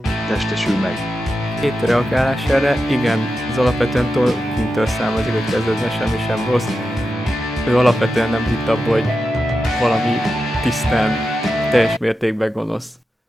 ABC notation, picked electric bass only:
X:1
M:4/4
L:1/8
Q:1/4=100
K:D
V:1 name="Picked electric bass" clef=bass
A,,, A,,, E,, A,,, A,,, A,,, C,,2 | D,, D,, A,, D,, D,, D,, G,,,2 | A,,, A,,, E,, A,,, A,,, A,,, G,,2 | D,, D,, A,, D,, D,, D,, B,,2 |
D,, A,, D,, D,, D,,2 D,, A,,, |]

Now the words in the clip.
testesül meg. Két reagálás erre, igen, ez alapvetően Tolkien-től származik, hogy kezdetben semmi sem rossz. Ő alapvetően nem hitt abba, hogy valami tisztán, teljes mértékben gonosz